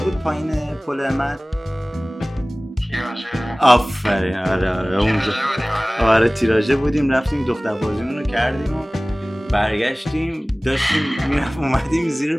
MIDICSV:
0, 0, Header, 1, 6, 480
1, 0, Start_track
1, 0, Tempo, 560329
1, 459, Time_signature, 4, 2, 24, 8
1, 10490, End_track
2, 0, Start_track
2, 0, Title_t, "Tenor saxophone"
2, 0, Program_c, 0, 66
2, 6, Note_on_c, 0, 69, 99
2, 131, Note_on_c, 0, 64, 90
2, 144, Note_off_c, 0, 69, 0
2, 247, Note_on_c, 0, 62, 87
2, 260, Note_off_c, 0, 64, 0
2, 363, Note_on_c, 0, 64, 76
2, 376, Note_off_c, 0, 62, 0
2, 459, Note_off_c, 0, 64, 0
2, 473, Note_on_c, 0, 62, 86
2, 593, Note_on_c, 0, 55, 84
2, 606, Note_off_c, 0, 62, 0
2, 709, Note_on_c, 0, 52, 81
2, 722, Note_off_c, 0, 55, 0
2, 843, Note_on_c, 0, 55, 82
2, 856, Note_off_c, 0, 52, 0
2, 939, Note_off_c, 0, 55, 0
2, 950, Note_on_c, 0, 52, 91
2, 1178, Note_off_c, 0, 52, 0
2, 1193, Note_on_c, 0, 52, 105
2, 2118, Note_off_c, 0, 52, 0
2, 3834, Note_on_c, 0, 69, 97
2, 3971, Note_on_c, 0, 64, 91
2, 3984, Note_off_c, 0, 69, 0
2, 4082, Note_on_c, 0, 62, 90
2, 4095, Note_off_c, 0, 64, 0
2, 4197, Note_on_c, 0, 64, 89
2, 4210, Note_off_c, 0, 62, 0
2, 4316, Note_on_c, 0, 62, 87
2, 4329, Note_off_c, 0, 64, 0
2, 4429, Note_off_c, 0, 62, 0
2, 4452, Note_on_c, 0, 55, 89
2, 4566, Note_on_c, 0, 52, 87
2, 4579, Note_off_c, 0, 55, 0
2, 4694, Note_on_c, 0, 55, 105
2, 4707, Note_off_c, 0, 52, 0
2, 4804, Note_on_c, 0, 52, 96
2, 4817, Note_off_c, 0, 55, 0
2, 5025, Note_off_c, 0, 52, 0
2, 5035, Note_on_c, 0, 55, 116
2, 5958, Note_off_c, 0, 55, 0
2, 6230, Note_on_c, 0, 71, 102
2, 6474, Note_on_c, 0, 70, 92
2, 6487, Note_off_c, 0, 71, 0
2, 6602, Note_on_c, 0, 69, 100
2, 6614, Note_off_c, 0, 70, 0
2, 6711, Note_on_c, 0, 67, 102
2, 6724, Note_off_c, 0, 69, 0
2, 6842, Note_on_c, 0, 64, 90
2, 6855, Note_off_c, 0, 67, 0
2, 6962, Note_on_c, 0, 62, 95
2, 6975, Note_off_c, 0, 64, 0
2, 7072, Note_off_c, 0, 62, 0
2, 7095, Note_on_c, 0, 59, 91
2, 7197, Note_on_c, 0, 57, 100
2, 7210, Note_off_c, 0, 59, 0
2, 7435, Note_on_c, 0, 55, 98
2, 7447, Note_off_c, 0, 57, 0
2, 8832, Note_off_c, 0, 55, 0
2, 10076, Note_on_c, 0, 71, 103
2, 10308, Note_on_c, 0, 69, 106
2, 10320, Note_off_c, 0, 71, 0
2, 10424, Note_off_c, 0, 69, 0
2, 10446, Note_on_c, 0, 69, 93
2, 10490, Note_off_c, 0, 69, 0
2, 10490, End_track
3, 0, Start_track
3, 0, Title_t, "Clean electric guitar"
3, 0, Program_c, 1, 27
3, 0, Note_on_c, 1, 52, 68
3, 0, Note_on_c, 1, 59, 79
3, 0, Note_on_c, 1, 62, 81
3, 0, Note_on_c, 1, 67, 84
3, 130, Note_off_c, 1, 52, 0
3, 134, Note_off_c, 1, 59, 0
3, 136, Note_off_c, 1, 62, 0
3, 138, Note_off_c, 1, 67, 0
3, 935, Note_on_c, 1, 52, 67
3, 943, Note_on_c, 1, 57, 74
3, 948, Note_on_c, 1, 60, 62
3, 951, Note_on_c, 1, 67, 79
3, 1089, Note_off_c, 1, 52, 0
3, 1093, Note_off_c, 1, 57, 0
3, 1095, Note_off_c, 1, 60, 0
3, 1097, Note_off_c, 1, 67, 0
3, 1890, Note_on_c, 1, 52, 83
3, 1898, Note_on_c, 1, 57, 98
3, 1903, Note_on_c, 1, 60, 106
3, 1907, Note_on_c, 1, 67, 95
3, 2046, Note_off_c, 1, 52, 0
3, 2050, Note_off_c, 1, 57, 0
3, 2053, Note_off_c, 1, 60, 0
3, 2055, Note_off_c, 1, 67, 0
3, 2852, Note_on_c, 1, 52, 77
3, 2857, Note_on_c, 1, 57, 75
3, 2863, Note_on_c, 1, 60, 82
3, 2869, Note_on_c, 1, 67, 90
3, 3007, Note_off_c, 1, 52, 0
3, 3010, Note_off_c, 1, 57, 0
3, 3013, Note_off_c, 1, 60, 0
3, 3016, Note_off_c, 1, 67, 0
3, 3815, Note_on_c, 1, 52, 85
3, 3820, Note_on_c, 1, 57, 81
3, 3826, Note_on_c, 1, 60, 85
3, 3831, Note_on_c, 1, 67, 97
3, 3969, Note_off_c, 1, 52, 0
3, 3971, Note_off_c, 1, 57, 0
3, 3974, Note_off_c, 1, 60, 0
3, 3977, Note_off_c, 1, 67, 0
3, 4771, Note_on_c, 1, 52, 67
3, 4780, Note_on_c, 1, 57, 75
3, 4785, Note_on_c, 1, 60, 78
3, 4789, Note_on_c, 1, 67, 79
3, 4927, Note_off_c, 1, 52, 0
3, 4931, Note_off_c, 1, 57, 0
3, 4934, Note_off_c, 1, 60, 0
3, 4936, Note_off_c, 1, 67, 0
3, 5737, Note_on_c, 1, 52, 81
3, 5744, Note_on_c, 1, 57, 103
3, 5749, Note_on_c, 1, 60, 93
3, 5755, Note_on_c, 1, 67, 97
3, 5890, Note_off_c, 1, 52, 0
3, 5893, Note_off_c, 1, 57, 0
3, 5896, Note_off_c, 1, 60, 0
3, 5899, Note_off_c, 1, 67, 0
3, 6696, Note_on_c, 1, 59, 68
3, 6706, Note_on_c, 1, 62, 84
3, 6712, Note_on_c, 1, 67, 82
3, 6849, Note_off_c, 1, 59, 0
3, 6854, Note_off_c, 1, 62, 0
3, 6857, Note_off_c, 1, 67, 0
3, 7656, Note_on_c, 1, 59, 79
3, 7664, Note_on_c, 1, 62, 82
3, 7672, Note_on_c, 1, 67, 91
3, 7809, Note_off_c, 1, 59, 0
3, 7813, Note_off_c, 1, 62, 0
3, 7817, Note_off_c, 1, 67, 0
3, 8614, Note_on_c, 1, 52, 81
3, 8620, Note_on_c, 1, 59, 73
3, 8627, Note_on_c, 1, 64, 83
3, 8629, Note_on_c, 1, 67, 88
3, 8768, Note_off_c, 1, 52, 0
3, 8771, Note_off_c, 1, 59, 0
3, 8774, Note_off_c, 1, 64, 0
3, 8776, Note_off_c, 1, 67, 0
3, 9573, Note_on_c, 1, 52, 83
3, 9581, Note_on_c, 1, 59, 92
3, 9586, Note_on_c, 1, 64, 92
3, 9590, Note_on_c, 1, 67, 108
3, 9727, Note_off_c, 1, 52, 0
3, 9731, Note_off_c, 1, 59, 0
3, 9734, Note_off_c, 1, 64, 0
3, 9736, Note_off_c, 1, 67, 0
3, 10490, End_track
4, 0, Start_track
4, 0, Title_t, "Tine electric piano"
4, 0, Program_c, 2, 4
4, 0, Note_on_c, 2, 55, 75
4, 0, Note_on_c, 2, 59, 61
4, 0, Note_on_c, 2, 62, 65
4, 0, Note_on_c, 2, 66, 84
4, 138, Note_off_c, 2, 55, 0
4, 141, Note_off_c, 2, 59, 0
4, 141, Note_off_c, 2, 62, 0
4, 142, Note_off_c, 2, 66, 0
4, 211, Note_on_c, 2, 59, 63
4, 212, Note_on_c, 2, 55, 64
4, 214, Note_on_c, 2, 62, 61
4, 220, Note_on_c, 2, 66, 74
4, 455, Note_off_c, 2, 55, 0
4, 455, Note_off_c, 2, 59, 0
4, 456, Note_off_c, 2, 62, 0
4, 460, Note_off_c, 2, 66, 0
4, 1650, Note_on_c, 2, 55, 68
4, 1653, Note_on_c, 2, 59, 64
4, 1656, Note_on_c, 2, 60, 57
4, 1660, Note_on_c, 2, 64, 77
4, 1886, Note_off_c, 2, 55, 0
4, 1887, Note_off_c, 2, 59, 0
4, 1888, Note_off_c, 2, 60, 0
4, 1890, Note_off_c, 2, 64, 0
4, 2025, Note_on_c, 2, 55, 80
4, 2028, Note_on_c, 2, 59, 72
4, 2030, Note_on_c, 2, 60, 65
4, 2032, Note_on_c, 2, 64, 84
4, 2329, Note_off_c, 2, 55, 0
4, 2330, Note_off_c, 2, 59, 0
4, 2331, Note_off_c, 2, 60, 0
4, 2332, Note_off_c, 2, 64, 0
4, 2506, Note_on_c, 2, 55, 74
4, 2506, Note_on_c, 2, 59, 66
4, 2510, Note_on_c, 2, 60, 63
4, 2514, Note_on_c, 2, 64, 86
4, 2737, Note_off_c, 2, 55, 0
4, 2737, Note_off_c, 2, 59, 0
4, 2739, Note_off_c, 2, 60, 0
4, 2741, Note_off_c, 2, 64, 0
4, 2856, Note_on_c, 2, 55, 89
4, 2859, Note_on_c, 2, 59, 84
4, 2861, Note_on_c, 2, 60, 78
4, 2864, Note_on_c, 2, 64, 99
4, 3018, Note_off_c, 2, 55, 0
4, 3020, Note_off_c, 2, 59, 0
4, 3021, Note_off_c, 2, 60, 0
4, 3022, Note_off_c, 2, 64, 0
4, 3097, Note_on_c, 2, 55, 92
4, 3098, Note_on_c, 2, 59, 92
4, 3102, Note_on_c, 2, 60, 87
4, 3104, Note_on_c, 2, 64, 110
4, 3329, Note_off_c, 2, 55, 0
4, 3330, Note_off_c, 2, 59, 0
4, 3332, Note_off_c, 2, 60, 0
4, 3333, Note_off_c, 2, 64, 0
4, 3464, Note_on_c, 2, 55, 85
4, 3468, Note_on_c, 2, 59, 85
4, 3469, Note_on_c, 2, 60, 77
4, 3472, Note_on_c, 2, 64, 96
4, 3696, Note_off_c, 2, 55, 0
4, 3698, Note_off_c, 2, 59, 0
4, 3698, Note_off_c, 2, 60, 0
4, 3700, Note_off_c, 2, 64, 0
4, 3813, Note_on_c, 2, 55, 77
4, 3814, Note_on_c, 2, 59, 67
4, 3816, Note_on_c, 2, 60, 72
4, 3820, Note_on_c, 2, 64, 90
4, 3976, Note_off_c, 2, 55, 0
4, 3977, Note_off_c, 2, 59, 0
4, 3978, Note_off_c, 2, 60, 0
4, 3980, Note_off_c, 2, 64, 0
4, 4056, Note_on_c, 2, 55, 66
4, 4056, Note_on_c, 2, 59, 63
4, 4058, Note_on_c, 2, 60, 56
4, 4064, Note_on_c, 2, 64, 74
4, 4680, Note_off_c, 2, 55, 0
4, 4680, Note_off_c, 2, 59, 0
4, 4681, Note_off_c, 2, 60, 0
4, 4684, Note_off_c, 2, 64, 0
4, 5493, Note_on_c, 2, 55, 74
4, 5498, Note_on_c, 2, 59, 65
4, 5498, Note_on_c, 2, 60, 67
4, 5500, Note_on_c, 2, 64, 81
4, 5727, Note_off_c, 2, 55, 0
4, 5729, Note_off_c, 2, 59, 0
4, 5730, Note_off_c, 2, 60, 0
4, 5730, Note_off_c, 2, 64, 0
4, 5857, Note_on_c, 2, 55, 81
4, 5859, Note_on_c, 2, 59, 71
4, 5860, Note_on_c, 2, 60, 78
4, 5864, Note_on_c, 2, 64, 80
4, 6164, Note_off_c, 2, 55, 0
4, 6165, Note_off_c, 2, 59, 0
4, 6166, Note_off_c, 2, 60, 0
4, 6168, Note_off_c, 2, 64, 0
4, 6341, Note_on_c, 2, 55, 68
4, 6342, Note_on_c, 2, 59, 58
4, 6345, Note_on_c, 2, 62, 59
4, 6346, Note_on_c, 2, 66, 71
4, 6574, Note_off_c, 2, 55, 0
4, 6575, Note_off_c, 2, 59, 0
4, 6576, Note_off_c, 2, 62, 0
4, 6577, Note_off_c, 2, 66, 0
4, 6691, Note_on_c, 2, 55, 77
4, 6691, Note_on_c, 2, 59, 65
4, 6695, Note_on_c, 2, 62, 76
4, 6701, Note_on_c, 2, 66, 80
4, 6855, Note_off_c, 2, 55, 0
4, 6855, Note_off_c, 2, 59, 0
4, 6857, Note_off_c, 2, 62, 0
4, 6860, Note_off_c, 2, 66, 0
4, 6931, Note_on_c, 2, 55, 81
4, 6933, Note_on_c, 2, 59, 72
4, 6938, Note_on_c, 2, 62, 81
4, 6939, Note_on_c, 2, 67, 92
4, 7166, Note_off_c, 2, 55, 0
4, 7167, Note_off_c, 2, 59, 0
4, 7169, Note_off_c, 2, 62, 0
4, 7170, Note_off_c, 2, 67, 0
4, 7303, Note_on_c, 2, 55, 73
4, 7306, Note_on_c, 2, 59, 71
4, 7306, Note_on_c, 2, 62, 62
4, 7312, Note_on_c, 2, 66, 80
4, 7535, Note_off_c, 2, 55, 0
4, 7536, Note_off_c, 2, 62, 0
4, 7537, Note_off_c, 2, 59, 0
4, 7539, Note_off_c, 2, 66, 0
4, 7653, Note_on_c, 2, 55, 70
4, 7653, Note_on_c, 2, 59, 74
4, 7656, Note_on_c, 2, 62, 67
4, 7659, Note_on_c, 2, 64, 77
4, 7816, Note_off_c, 2, 55, 0
4, 7816, Note_off_c, 2, 59, 0
4, 7818, Note_off_c, 2, 62, 0
4, 7819, Note_off_c, 2, 64, 0
4, 7893, Note_on_c, 2, 55, 67
4, 7897, Note_on_c, 2, 59, 63
4, 7898, Note_on_c, 2, 62, 56
4, 7899, Note_on_c, 2, 66, 74
4, 8136, Note_off_c, 2, 55, 0
4, 8138, Note_off_c, 2, 59, 0
4, 8138, Note_off_c, 2, 62, 0
4, 8139, Note_off_c, 2, 66, 0
4, 9331, Note_on_c, 2, 55, 85
4, 9333, Note_on_c, 2, 59, 78
4, 9333, Note_on_c, 2, 62, 75
4, 9338, Note_on_c, 2, 64, 88
4, 9566, Note_off_c, 2, 55, 0
4, 9567, Note_off_c, 2, 59, 0
4, 9567, Note_off_c, 2, 62, 0
4, 9569, Note_off_c, 2, 64, 0
4, 9700, Note_on_c, 2, 55, 81
4, 9704, Note_on_c, 2, 59, 74
4, 9708, Note_on_c, 2, 62, 77
4, 9709, Note_on_c, 2, 64, 93
4, 10006, Note_off_c, 2, 55, 0
4, 10007, Note_off_c, 2, 59, 0
4, 10010, Note_off_c, 2, 62, 0
4, 10010, Note_off_c, 2, 64, 0
4, 10185, Note_on_c, 2, 57, 66
4, 10186, Note_on_c, 2, 59, 57
4, 10188, Note_on_c, 2, 63, 56
4, 10190, Note_on_c, 2, 66, 71
4, 10416, Note_off_c, 2, 57, 0
4, 10416, Note_off_c, 2, 59, 0
4, 10417, Note_off_c, 2, 63, 0
4, 10419, Note_off_c, 2, 66, 0
4, 10490, End_track
5, 0, Start_track
5, 0, Title_t, "Fingered electric bass"
5, 0, Program_c, 3, 33
5, 0, Note_on_c, 3, 40, 89
5, 347, Note_off_c, 3, 40, 0
5, 458, Note_on_c, 3, 33, 96
5, 642, Note_off_c, 3, 33, 0
5, 941, Note_on_c, 3, 33, 87
5, 1124, Note_off_c, 3, 33, 0
5, 1418, Note_on_c, 3, 31, 93
5, 1602, Note_off_c, 3, 31, 0
5, 1659, Note_on_c, 3, 40, 75
5, 1758, Note_off_c, 3, 40, 0
5, 1894, Note_on_c, 3, 33, 98
5, 2264, Note_off_c, 3, 33, 0
5, 2378, Note_on_c, 3, 33, 94
5, 2562, Note_off_c, 3, 33, 0
5, 2857, Note_on_c, 3, 33, 93
5, 3042, Note_off_c, 3, 33, 0
5, 3337, Note_on_c, 3, 31, 98
5, 3522, Note_off_c, 3, 31, 0
5, 3575, Note_on_c, 3, 40, 83
5, 3676, Note_off_c, 3, 40, 0
5, 3815, Note_on_c, 3, 33, 98
5, 4185, Note_off_c, 3, 33, 0
5, 4297, Note_on_c, 3, 33, 98
5, 4482, Note_off_c, 3, 33, 0
5, 4776, Note_on_c, 3, 33, 89
5, 4961, Note_off_c, 3, 33, 0
5, 5260, Note_on_c, 3, 31, 103
5, 5444, Note_off_c, 3, 31, 0
5, 5496, Note_on_c, 3, 40, 82
5, 5597, Note_off_c, 3, 40, 0
5, 5738, Note_on_c, 3, 33, 96
5, 6106, Note_off_c, 3, 33, 0
5, 6217, Note_on_c, 3, 28, 98
5, 6402, Note_off_c, 3, 28, 0
5, 6702, Note_on_c, 3, 28, 91
5, 6885, Note_off_c, 3, 28, 0
5, 7186, Note_on_c, 3, 38, 99
5, 7367, Note_off_c, 3, 38, 0
5, 7418, Note_on_c, 3, 35, 83
5, 7518, Note_off_c, 3, 35, 0
5, 7664, Note_on_c, 3, 43, 96
5, 8030, Note_off_c, 3, 43, 0
5, 8139, Note_on_c, 3, 36, 100
5, 8323, Note_off_c, 3, 36, 0
5, 8624, Note_on_c, 3, 36, 84
5, 8806, Note_off_c, 3, 36, 0
5, 9101, Note_on_c, 3, 35, 104
5, 9284, Note_off_c, 3, 35, 0
5, 9347, Note_on_c, 3, 43, 84
5, 9443, Note_off_c, 3, 43, 0
5, 9584, Note_on_c, 3, 36, 101
5, 9950, Note_off_c, 3, 36, 0
5, 10059, Note_on_c, 3, 35, 96
5, 10243, Note_off_c, 3, 35, 0
5, 10490, End_track
6, 0, Start_track
6, 0, Title_t, "Drums"
6, 109, Note_on_c, 9, 36, 76
6, 194, Note_off_c, 9, 36, 0
6, 216, Note_on_c, 9, 46, 73
6, 301, Note_off_c, 9, 46, 0
6, 455, Note_on_c, 9, 42, 85
6, 458, Note_on_c, 9, 36, 111
6, 540, Note_off_c, 9, 42, 0
6, 543, Note_off_c, 9, 36, 0
6, 587, Note_on_c, 9, 42, 38
6, 673, Note_off_c, 9, 42, 0
6, 697, Note_on_c, 9, 42, 58
6, 783, Note_off_c, 9, 42, 0
6, 936, Note_on_c, 9, 42, 81
6, 942, Note_on_c, 9, 38, 100
6, 1022, Note_off_c, 9, 42, 0
6, 1028, Note_off_c, 9, 38, 0
6, 1066, Note_on_c, 9, 42, 32
6, 1152, Note_off_c, 9, 42, 0
6, 1175, Note_on_c, 9, 42, 64
6, 1260, Note_off_c, 9, 42, 0
6, 1307, Note_on_c, 9, 36, 88
6, 1393, Note_off_c, 9, 36, 0
6, 1420, Note_on_c, 9, 42, 89
6, 1506, Note_off_c, 9, 42, 0
6, 1552, Note_on_c, 9, 42, 39
6, 1637, Note_off_c, 9, 42, 0
6, 1661, Note_on_c, 9, 42, 68
6, 1747, Note_off_c, 9, 42, 0
6, 1901, Note_on_c, 9, 42, 84
6, 1907, Note_on_c, 9, 38, 109
6, 1987, Note_off_c, 9, 42, 0
6, 1993, Note_off_c, 9, 38, 0
6, 2027, Note_on_c, 9, 36, 71
6, 2113, Note_off_c, 9, 36, 0
6, 2138, Note_on_c, 9, 42, 60
6, 2223, Note_off_c, 9, 42, 0
6, 2373, Note_on_c, 9, 42, 93
6, 2375, Note_on_c, 9, 36, 108
6, 2459, Note_off_c, 9, 42, 0
6, 2461, Note_off_c, 9, 36, 0
6, 2507, Note_on_c, 9, 42, 43
6, 2593, Note_off_c, 9, 42, 0
6, 2616, Note_on_c, 9, 42, 62
6, 2701, Note_off_c, 9, 42, 0
6, 2750, Note_on_c, 9, 42, 46
6, 2836, Note_off_c, 9, 42, 0
6, 2859, Note_on_c, 9, 42, 78
6, 2865, Note_on_c, 9, 38, 97
6, 2945, Note_off_c, 9, 42, 0
6, 2951, Note_off_c, 9, 38, 0
6, 3098, Note_on_c, 9, 42, 59
6, 3184, Note_off_c, 9, 42, 0
6, 3226, Note_on_c, 9, 36, 96
6, 3312, Note_off_c, 9, 36, 0
6, 3334, Note_on_c, 9, 42, 85
6, 3420, Note_off_c, 9, 42, 0
6, 3577, Note_on_c, 9, 42, 68
6, 3662, Note_off_c, 9, 42, 0
6, 3706, Note_on_c, 9, 42, 41
6, 3792, Note_off_c, 9, 42, 0
6, 3814, Note_on_c, 9, 42, 84
6, 3820, Note_on_c, 9, 38, 115
6, 3900, Note_off_c, 9, 42, 0
6, 3906, Note_off_c, 9, 38, 0
6, 3946, Note_on_c, 9, 36, 74
6, 4032, Note_off_c, 9, 36, 0
6, 4055, Note_on_c, 9, 42, 58
6, 4140, Note_off_c, 9, 42, 0
6, 4297, Note_on_c, 9, 36, 115
6, 4297, Note_on_c, 9, 42, 84
6, 4382, Note_off_c, 9, 36, 0
6, 4382, Note_off_c, 9, 42, 0
6, 4430, Note_on_c, 9, 42, 41
6, 4515, Note_off_c, 9, 42, 0
6, 4535, Note_on_c, 9, 42, 61
6, 4621, Note_off_c, 9, 42, 0
6, 4671, Note_on_c, 9, 38, 37
6, 4757, Note_off_c, 9, 38, 0
6, 4776, Note_on_c, 9, 42, 80
6, 4782, Note_on_c, 9, 38, 110
6, 4861, Note_off_c, 9, 42, 0
6, 4867, Note_off_c, 9, 38, 0
6, 4904, Note_on_c, 9, 42, 33
6, 4990, Note_off_c, 9, 42, 0
6, 5019, Note_on_c, 9, 42, 63
6, 5105, Note_off_c, 9, 42, 0
6, 5147, Note_on_c, 9, 36, 91
6, 5233, Note_off_c, 9, 36, 0
6, 5259, Note_on_c, 9, 42, 80
6, 5345, Note_off_c, 9, 42, 0
6, 5386, Note_on_c, 9, 42, 39
6, 5472, Note_off_c, 9, 42, 0
6, 5499, Note_on_c, 9, 42, 65
6, 5585, Note_off_c, 9, 42, 0
6, 5737, Note_on_c, 9, 42, 85
6, 5743, Note_on_c, 9, 38, 96
6, 5822, Note_off_c, 9, 42, 0
6, 5828, Note_off_c, 9, 38, 0
6, 5867, Note_on_c, 9, 36, 73
6, 5952, Note_off_c, 9, 36, 0
6, 5977, Note_on_c, 9, 42, 62
6, 6063, Note_off_c, 9, 42, 0
6, 6112, Note_on_c, 9, 38, 32
6, 6197, Note_off_c, 9, 38, 0
6, 6216, Note_on_c, 9, 42, 83
6, 6217, Note_on_c, 9, 36, 107
6, 6302, Note_off_c, 9, 42, 0
6, 6303, Note_off_c, 9, 36, 0
6, 6346, Note_on_c, 9, 42, 40
6, 6431, Note_off_c, 9, 42, 0
6, 6461, Note_on_c, 9, 42, 68
6, 6546, Note_off_c, 9, 42, 0
6, 6589, Note_on_c, 9, 42, 44
6, 6674, Note_off_c, 9, 42, 0
6, 6696, Note_on_c, 9, 42, 91
6, 6702, Note_on_c, 9, 38, 104
6, 6782, Note_off_c, 9, 42, 0
6, 6788, Note_off_c, 9, 38, 0
6, 6939, Note_on_c, 9, 42, 68
6, 7024, Note_off_c, 9, 42, 0
6, 7067, Note_on_c, 9, 36, 94
6, 7153, Note_off_c, 9, 36, 0
6, 7177, Note_on_c, 9, 42, 84
6, 7263, Note_off_c, 9, 42, 0
6, 7418, Note_on_c, 9, 36, 76
6, 7419, Note_on_c, 9, 42, 67
6, 7504, Note_off_c, 9, 36, 0
6, 7504, Note_off_c, 9, 42, 0
6, 7551, Note_on_c, 9, 42, 44
6, 7637, Note_off_c, 9, 42, 0
6, 7658, Note_on_c, 9, 42, 85
6, 7664, Note_on_c, 9, 38, 105
6, 7743, Note_off_c, 9, 42, 0
6, 7749, Note_off_c, 9, 38, 0
6, 7787, Note_on_c, 9, 36, 72
6, 7873, Note_off_c, 9, 36, 0
6, 7896, Note_on_c, 9, 46, 71
6, 7981, Note_off_c, 9, 46, 0
6, 8133, Note_on_c, 9, 42, 84
6, 8136, Note_on_c, 9, 36, 112
6, 8219, Note_off_c, 9, 42, 0
6, 8222, Note_off_c, 9, 36, 0
6, 8268, Note_on_c, 9, 42, 35
6, 8353, Note_off_c, 9, 42, 0
6, 8378, Note_on_c, 9, 42, 62
6, 8463, Note_off_c, 9, 42, 0
6, 8616, Note_on_c, 9, 42, 81
6, 8622, Note_on_c, 9, 38, 108
6, 8701, Note_off_c, 9, 42, 0
6, 8707, Note_off_c, 9, 38, 0
6, 8748, Note_on_c, 9, 42, 33
6, 8833, Note_off_c, 9, 42, 0
6, 8858, Note_on_c, 9, 42, 59
6, 8943, Note_off_c, 9, 42, 0
6, 8988, Note_on_c, 9, 36, 90
6, 9073, Note_off_c, 9, 36, 0
6, 9097, Note_on_c, 9, 42, 75
6, 9182, Note_off_c, 9, 42, 0
6, 9229, Note_on_c, 9, 42, 40
6, 9314, Note_off_c, 9, 42, 0
6, 9340, Note_on_c, 9, 42, 65
6, 9426, Note_off_c, 9, 42, 0
6, 9580, Note_on_c, 9, 42, 77
6, 9586, Note_on_c, 9, 38, 109
6, 9666, Note_off_c, 9, 42, 0
6, 9672, Note_off_c, 9, 38, 0
6, 9708, Note_on_c, 9, 36, 71
6, 9794, Note_off_c, 9, 36, 0
6, 9817, Note_on_c, 9, 42, 55
6, 9903, Note_off_c, 9, 42, 0
6, 10057, Note_on_c, 9, 42, 87
6, 10058, Note_on_c, 9, 36, 115
6, 10142, Note_off_c, 9, 42, 0
6, 10144, Note_off_c, 9, 36, 0
6, 10189, Note_on_c, 9, 42, 40
6, 10274, Note_off_c, 9, 42, 0
6, 10296, Note_on_c, 9, 42, 67
6, 10382, Note_off_c, 9, 42, 0
6, 10427, Note_on_c, 9, 42, 42
6, 10490, Note_off_c, 9, 42, 0
6, 10490, End_track
0, 0, End_of_file